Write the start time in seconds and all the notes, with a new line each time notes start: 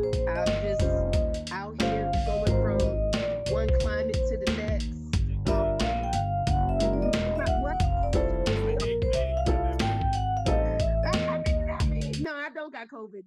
Already playing: A#1
0.03 C5
0.13 kick, closed hi-hat
0.36 D#5
0.46 G1, snare, closed hi-hat
0.78 F1 G3 C#4 F4 C5, kick, closed hi-hat
1.13 D#2, kick, closed hi-hat
1.34 closed hi-hat
1.47 closed hi-hat
1.78 G1 G3 C#4 F4 C5 F5, snare, closed hi-hat
2.13 kick, open hi-hat
2.27 D#5
2.45 G#1 G#3 C4 F4 A#4, kick, closed hi-hat
2.50 C5
2.80 D#5, kick, closed hi-hat
3.13 A#1 D5, snare, closed hi-hat
3.46 C2 C5, closed hi-hat
3.69 kick
3.80 D#2, closed hi-hat
4.14 kick, closed hi-hat
4.47 D#2, snare, closed hi-hat
4.68 kick
4.80 closed hi-hat
5.13 G1, kick, closed hi-hat
5.45 G3 D4 F4 A#4 E5, kick, closed hi-hat
5.80 A#1 F5, snare, closed hi-hat
6.03 G5
6.13 G1 F5, closed hi-hat
6.47 F#1 F#5, kick, closed hi-hat
6.69 E5
6.79 G#3 E4 F#4 A#4, closed hi-hat
6.93 D5
7.02 D#5
7.13 E1, snare, closed hi-hat
7.36 E5
7.46 F#5, kick, closed hi-hat
7.80 F1 F5, kick, closed hi-hat
8.03 D5
8.13 G3 E4 F4 A4 C5, kick, closed hi-hat
8.46 G1 A4, snare, closed hi-hat
8.69 A#4
8.80 A#1, closed hi-hat
9.02 C5, kick
9.13 C2 E5, closed hi-hat
9.37 F5
9.45 G3 E4 F4 A4, kick, closed hi-hat
9.79 G#1 G5, snare, closed hi-hat
10.01 kick
10.13 F#5, closed hi-hat
10.37 F5
10.45 A1 G3 C4 D#4 A4 D#5, kick, closed hi-hat
10.80 E5, kick, closed hi-hat
11.03 D#5
11.13 E2, snare, closed hi-hat
11.46 D#2, kick, closed hi-hat
11.80 D2, kick, closed hi-hat
12.01 closed hi-hat
12.13 closed hi-hat